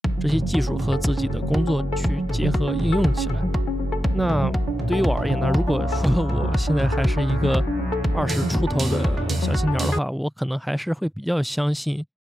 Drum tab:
HH |----------------|----------------|----------------|----------------|
T2 |--o---o--o------|--o---o---o-----|--o---o--o------|--o---o---o-----|
BD |o---o---o---o---|o---o---o---o---|o---o---o---o---|o---o---o---o---|

HH |--o---o---o---o-|
T2 |--o---o--o------|
BD |o---o---o---o---|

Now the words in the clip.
这些技术和自己的工作去结合应用起来。那对于我而言呢，如果说 我现在还是一个二十出头的小青年的话，我可能还是会比较相信